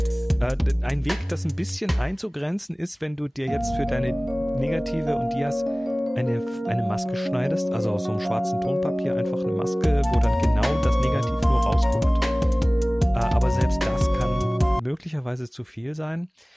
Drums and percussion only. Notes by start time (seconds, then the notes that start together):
0.00 closed hi-hat
0.05 closed hi-hat
0.10 open hi-hat
0.30 kick, closed hi-hat
0.50 closed hi-hat
0.60 kick
0.70 closed hi-hat
0.90 closed hi-hat
1.10 snare, clap, closed hi-hat
1.30 closed hi-hat
1.49 closed hi-hat
1.69 closed hi-hat
1.89 kick, snare
9.84 kick, closed hi-hat
10.03 closed hi-hat
10.13 kick
10.23 closed hi-hat
10.43 kick, closed hi-hat
10.63 snare, clap, closed hi-hat
10.83 kick, closed hi-hat
11.03 closed hi-hat
11.23 closed hi-hat
11.43 kick, closed hi-hat
11.62 closed hi-hat
11.72 kick
11.82 closed hi-hat
11.92 closed hi-hat
12.02 kick, closed hi-hat
12.22 snare, clap, closed hi-hat
12.42 kick, closed hi-hat
12.52 closed hi-hat
12.62 kick, closed hi-hat
12.82 closed hi-hat
13.02 kick, closed hi-hat
13.21 closed hi-hat
13.31 kick
13.41 closed hi-hat
13.61 kick, closed hi-hat
13.81 snare, clap, closed hi-hat
14.01 kick, closed hi-hat
14.21 closed hi-hat
14.41 closed hi-hat
14.61 kick, closed hi-hat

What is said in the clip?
Äh, ein Weg, das ein bisschen einzugrenzen ist, wenn du dir jetzt für deine Negative und Dias eine, eine Maske schneidest, also aus so einem schwarzen Tonpapier einfach eine Maske, wo dann genau das Negativ nur rausguckt. Äh, aber selbst das kann möglicherweise zu viel sein.